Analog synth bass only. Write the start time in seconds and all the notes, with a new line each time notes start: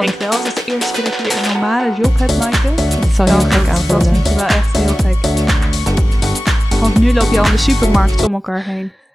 2.29 D2
2.78 D2
3.27 D2
3.89 D2
4.25 D2
4.75 D2
5.24 D2
5.86 G1
6.22 G1
6.71 G1
7.21 G1
7.83 F#1
8.19 F#1